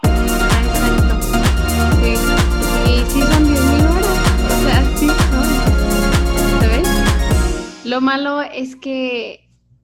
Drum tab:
CC |----------------|----------------|----------------|--------------x-|
HH |xxoxxxoxxxoxxxox|xxoxxxoxxxoxxxox|xxoxxxoxxxoxxxox|xxoxxxoxxxoxxx--|
SH |xxxxxxxxx-xxxxxx|xxxxxxxxxxxxxxxx|xxxxxxxxx-xxxxxx|xxxxxxxxxxxxxx--|
CP |----x-x-----x---|----x----x--x---|----x-x-----x---|----x----x--x---|
BD |o---o---o---o---|o---o---o---o---|o---o---o---o---|o---o---o---o-o-|

CC |----------------|
HH |----------------|
SH |----------------|
CP |----------------|
BD |----------------|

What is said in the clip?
Ajá, exacto. Sí. Y sí son 10.000 horas, o sea, sí son, ¿sabes? Lo malo es que